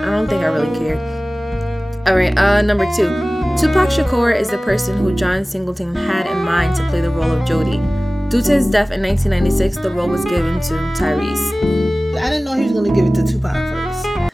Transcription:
Already playing: upright bass C#2, tenor saxophone D#4
0.26 upright bass A#1, tenor saxophone C#4
0.57 tine electric piano A#3 C#4 E4 A#4, tenor saxophone B3
0.89 upright bass C#2, tenor saxophone A#3
1.52 upright bass G#1
2.14 upright bass B1, tine electric piano B2 A#3 D#4 F#4
2.78 upright bass D#2, tenor saxophone F4
3.00 tenor saxophone D#4
3.09 tine electric piano A#3 B3 D#4 F#4
3.22 tenor saxophone F#4
3.41 upright bass C#2, tenor saxophone F4
3.63 tenor saxophone D#4
3.84 tenor saxophone C#4
4.05 upright bass D2, tenor saxophone B3
4.26 tenor saxophone A3
4.48 tenor saxophone B3
4.68 upright bass B1
4.99 tine electric piano G#3 B3 D#4 F4
5.31 upright bass C#2
5.94 upright bass D#2, tine electric piano G#3 B3 D#4 F4, tenor saxophone D#4
6.13 tenor saxophone F4
6.26 tenor saxophone G4
6.44 tenor saxophone G#4
6.58 upright bass C2, tenor saxophone F#4
6.77 tenor saxophone E4
6.89 tenor saxophone D4
7.21 upright bass B1, tenor saxophone B3
7.40 tenor saxophone C4
7.51 tine electric piano G3 B3 D4 E4
7.73 tenor saxophone D4
7.84 upright bass G1
8.45 upright bass E1, tine electric piano G3 B3 D4 F#4
9.09 upright bass F1
9.40 tine electric piano G#3 C4 D#4 G4
9.73 upright bass G#1, tenor saxophone D#4
9.94 tenor saxophone F4
10.04 tine electric piano G#3 C#4 D4 F#4, tenor saxophone G4
10.23 tenor saxophone G#4, muted upright bass stroke
10.36 upright bass E1, tenor saxophone E4
10.56 tenor saxophone D4
10.69 tenor saxophone E4
10.99 upright bass D2, tine electric piano G#3 C#4 D4 F#4, tenor saxophone F#4
11.19 tenor saxophone G#4
11.51 tenor saxophone A4
11.62 upright bass D#2, tine electric piano G3 A3 D4 F4
12.26 upright bass D2
12.57 tine electric piano G#3 A#3 D#4 E4
12.89 upright bass C2, tine electric piano G#3 A#3 D#4 E4
13.52 upright bass E1, tenor saxophone D#4
13.74 tenor saxophone E4
13.85 tenor saxophone F#4
14.04 tenor saxophone G#4
14.15 upright bass F1, tenor saxophone F4

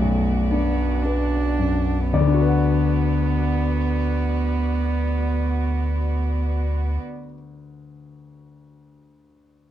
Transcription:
Already playing: sub bass B1, grand piano F#2 A4 B4, cello A3, string section B3 F#4 D5
0.00 grand piano B1
0.51 cello B3, grand piano D4
1.03 cello D4, grand piano B4
1.59 grand piano F#2
2.12 grand piano D2 D5, sub bass D2, cello B3, string section B3 F#4 D5
2.20 grand piano D3
2.27 grand piano D4
2.34 grand piano F#4
2.41 grand piano B4
2.48 grand piano F#5

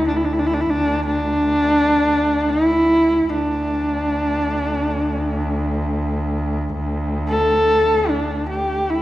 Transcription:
Already playing: cello D2
0.08 horsehead fiddle D4
0.16 horsehead fiddle E4
0.25 horsehead fiddle D4
0.33 horsehead fiddle E4
0.39 horsehead fiddle D4
0.47 horsehead fiddle E4
0.54 horsehead fiddle D4
0.61 horsehead fiddle E4
0.70 horsehead fiddle D4
1.06 horsehead fiddle D4
2.49 horsehead fiddle E4
3.28 cello D2, horsehead fiddle D4
7.29 horsehead fiddle A4
8.09 horsehead fiddle D4
8.49 horsehead fiddle G4
8.90 horsehead fiddle E4

